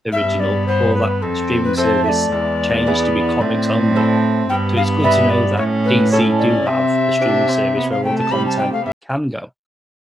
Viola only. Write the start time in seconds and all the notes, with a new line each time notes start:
0.12 B3
1.22 C4
1.77 C4
2.04 A3
2.32 G#3
2.86 B3
3.40 C4
4.50 B3
5.58 C#4
6.13 C#4
6.67 C4
7.21 D4
7.49 C4
7.76 B3
8.03 A3
8.31 G3
8.73 A3
8.86 B3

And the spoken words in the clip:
original before that streaming service changed to be comics only. So it's good to know that DC do have a streaming service where all the content can go.